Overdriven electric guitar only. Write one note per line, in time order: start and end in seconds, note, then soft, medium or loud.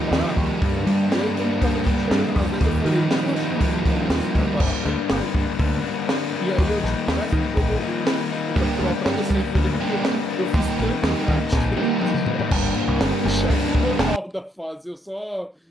0.00 0.10 D#3 medium
0.00 0.12 G3 soft
0.00 0.13 A#3 medium
0.00 0.13 D#4 medium
0.11 0.60 D#3 medium
0.11 0.62 G3 medium
0.11 0.63 A#3 medium
0.11 0.62 D#4 medium
0.61 1.11 G2 medium
0.61 1.09 D3 medium
0.61 0.89 G3 medium
0.61 0.88 A#3 medium
0.61 0.85 D4 medium
0.86 1.11 G3 medium
0.86 1.12 A#3 medium
0.86 1.13 D4 medium
1.11 1.59 D3 medium
1.11 1.38 G3 medium
1.11 1.37 A#3 medium
1.11 1.34 D4 medium
1.35 1.61 G3 medium
1.35 1.62 A#3 medium
1.35 1.62 D4 medium
1.60 2.10 G2 medium
1.60 2.08 D3 medium
1.60 1.88 G3 medium
1.60 1.86 A#3 medium
1.60 1.83 D4 medium
1.85 2.10 G3 medium
1.85 2.12 A#3 medium
1.85 2.12 D4 medium
2.09 2.59 D3 medium
2.09 2.61 G3 medium
2.09 2.62 A#3 medium
2.09 2.60 D4 medium
2.60 3.08 D#3 medium
2.60 2.87 G3 medium
2.60 2.85 A#3 medium
2.60 2.83 D#4 medium
2.84 3.10 G3 medium
2.84 3.11 A#3 medium
2.84 3.12 D#4 medium
3.10 3.58 D#3 medium
3.10 3.38 G3 medium
3.10 3.36 A#3 medium
3.10 3.34 D#4 medium
3.35 3.60 G3 medium
3.35 3.61 A#3 medium
3.35 3.62 D#4 medium
3.59 4.07 D#3 medium
3.59 3.87 G3 medium
3.59 3.85 A#3 medium
3.59 3.84 D#4 medium
3.85 4.09 G3 medium
3.85 4.10 A#3 medium
3.85 4.11 D#4 medium
4.09 4.58 D#3 medium
4.09 4.58 G3 medium
4.09 4.59 A#3 medium
4.09 4.60 D#4 medium
4.59 5.07 G2 medium
4.59 5.09 D3 medium
4.59 4.88 G3 medium
4.59 4.86 A#3 medium
4.59 4.83 D4 medium
4.84 5.10 G3 medium
4.84 5.11 A#3 medium
4.84 5.11 D4 medium
5.08 5.59 G2 medium
5.08 5.57 D3 medium
5.08 5.37 G3 medium
5.08 5.35 A#3 medium
5.08 5.33 D4 medium
5.34 5.60 G3 medium
5.34 5.61 A#3 medium
5.34 5.61 D4 medium
5.59 5.85 D3 medium
5.59 5.85 G3 medium
5.59 5.84 A#3 medium
5.59 5.82 D4 medium
5.83 6.35 G2 medium
5.83 6.07 D3 medium
5.83 6.09 G3 medium
5.83 6.10 A#3 medium
5.83 6.11 D4 medium
6.08 6.57 D3 medium
6.08 6.36 G3 medium
6.08 6.35 A#3 medium
6.08 6.32 D4 medium
6.33 6.58 G3 medium
6.33 6.59 A#3 medium
6.33 6.57 D4 medium
6.57 7.06 D#3 medium
6.57 6.85 G3 medium
6.57 6.84 A#3 medium
6.57 6.81 D#4 medium
6.82 7.08 G3 medium
6.82 7.09 A#3 medium
6.82 7.09 D#4 medium
7.07 7.56 D#3 medium
7.07 7.36 G3 medium
7.07 7.34 A#3 loud
7.07 7.31 D#4 loud
7.32 7.58 G3 medium
7.32 7.59 A#3 medium
7.32 7.59 D#4 medium
7.57 7.83 D#3 medium
7.57 7.83 G3 medium
7.57 7.82 A#3 medium
7.57 7.79 D#4 medium
7.81 8.05 D#3 medium
7.81 8.07 G3 medium
7.81 8.08 A#3 medium
7.81 8.09 D#4 medium
8.06 8.55 D#3 medium
8.06 8.33 G3 medium
8.06 8.32 A#3 medium
8.06 8.29 D#4 medium
8.30 8.57 G3 soft
8.30 8.57 A#3 medium
8.30 8.54 D#4 medium
8.55 9.03 G2 medium
8.55 9.04 D3 medium
8.55 8.82 G3 medium
8.55 8.81 A#3 medium
8.55 8.78 D4 medium
8.79 9.06 G3 medium
8.79 9.07 A#3 medium
8.79 9.07 D4 medium
9.04 9.54 G2 medium
9.04 9.53 D3 medium
9.04 9.32 G3 medium
9.04 9.31 A#3 loud
9.04 9.28 D4 loud
9.30 9.55 G3 medium
9.30 9.56 A#3 medium
9.30 9.57 D4 medium
9.54 9.80 D3 medium
9.54 9.80 G3 medium
9.54 9.80 A#3 medium
9.54 9.78 D4 medium
9.79 10.31 G2 medium
9.79 10.02 D3 medium
9.79 10.05 G3 medium
9.79 10.06 A#3 medium
9.79 10.06 D4 medium
10.04 10.52 D3 medium
10.04 10.32 G3 medium
10.04 10.30 A#3 medium
10.04 10.27 D4 medium
10.29 10.54 G3 medium
10.29 10.55 A#3 medium
10.29 10.52 D4 medium
10.53 11.02 D#3 medium
10.53 10.81 G3 medium
10.53 10.79 A#3 medium
10.53 10.77 D#4 medium
10.78 11.04 G3 medium
10.78 11.04 A#3 medium
10.78 11.06 D#4 medium
11.03 11.52 D#3 medium
11.03 11.31 G3 medium
11.03 11.30 A#3 loud
11.03 11.28 D#4 loud
11.29 11.53 G3 medium
11.29 11.54 A#3 medium
11.29 11.55 D#4 medium
11.53 11.80 D#3 medium
11.53 11.79 G3 medium
11.53 11.77 A#3 medium
11.53 11.76 D#4 medium
11.78 12.01 D#3 medium
11.78 12.02 G3 medium
11.78 12.03 A#3 medium
11.78 12.05 D#4 medium
12.02 12.50 D#3 medium
12.02 12.29 G3 medium
12.02 12.28 A#3 medium
12.02 12.26 D#4 medium
12.27 12.52 G3 medium
12.27 12.51 A#3 medium
12.27 12.50 D#4 medium
12.52 12.99 G2 medium
12.52 13.00 D3 medium
12.52 13.02 G3 medium
12.52 13.03 A#3 medium
12.52 13.03 D4 medium
13.00 13.50 G2 medium
13.00 13.48 D3 loud
13.00 13.28 G3 loud
13.00 13.27 A#3 loud
13.00 13.24 D4 loud
13.25 13.50 G3 medium
13.25 13.51 A#3 medium
13.25 13.52 D4 medium
13.49 13.98 D3 medium
13.49 14.00 G3 medium
13.49 14.01 A#3 medium
13.49 14.01 D4 medium
13.99 14.16 D3 medium
13.99 14.16 G3 medium
13.99 14.16 A#3 medium
13.99 14.16 D4 medium